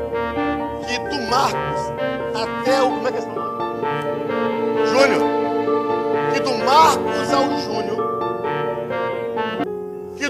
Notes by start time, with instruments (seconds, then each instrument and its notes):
Already playing: bassoon A#2, grand piano A#4
0.13 pipe organ A#3, clean electric guitar A#4, grand piano A#5
0.36 pipe organ D4, clean electric guitar D4, grand piano G5
0.60 grand piano A#5
0.83 clean electric guitar A#4, grand piano G5
1.06 grand piano G4, celesta G6
1.29 clean electric guitar G4, grand piano A#5
1.52 pipe organ D3, grand piano G4, clean electric guitar C5, celesta A#5
1.75 grand piano D5
1.98 pipe organ C4, grand piano C5, clean electric guitar D5
2.20 grand piano A#4
2.44 pipe organ A#3, clean electric guitar A#4, grand piano A#5
2.66 clean electric guitar D4, pipe organ D4, grand piano G5
2.90 bassoon A#2, violin section D4 A4, french horn A4, grand piano A5
3.13 clean electric guitar A4, grand piano F5
3.36 grand piano A4, celesta D6
3.59 clean electric guitar F4, grand piano A5
3.82 pipe organ D3, grand piano A4, clean electric guitar A#4, celesta A5
4.06 grand piano D5
4.29 pipe organ A#3, clean electric guitar C5, grand piano C5
4.53 grand piano A#4
4.75 pipe organ A3, clean electric guitar A4, grand piano A5
4.98 pipe organ C4, clean electric guitar D4, grand piano F5
5.22 grand piano A5
5.44 clean electric guitar A4, grand piano F5
5.67 grand piano A4, celesta D6
5.90 clean electric guitar F4, grand piano A5
6.13 pipe organ D3, grand piano A4, clean electric guitar A#4, celesta A5
6.36 grand piano D5
6.59 pipe organ A#3, clean electric guitar C5, grand piano C5
6.83 grand piano A#4
7.06 pipe organ A3, clean electric guitar A4, grand piano A5
7.29 pipe organ C4, clean electric guitar D4, grand piano F5
7.51 grand piano A5
7.75 clean electric guitar A4, grand piano F5
7.98 grand piano A4, celesta D6
8.21 clean electric guitar F4, grand piano A5
8.44 pipe organ D3, grand piano A4, clean electric guitar A#4, celesta A5
8.67 grand piano D5
8.90 pipe organ A#3, clean electric guitar C5, grand piano C5
9.13 grand piano A#4
9.36 pipe organ A3, clean electric guitar A4, grand piano A5
9.59 pipe organ C4, clean electric guitar D4, grand piano F5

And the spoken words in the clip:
Que do Marcos até o. Como é que é seu nome? Júnior. Que do Marcos ao Júnior. Que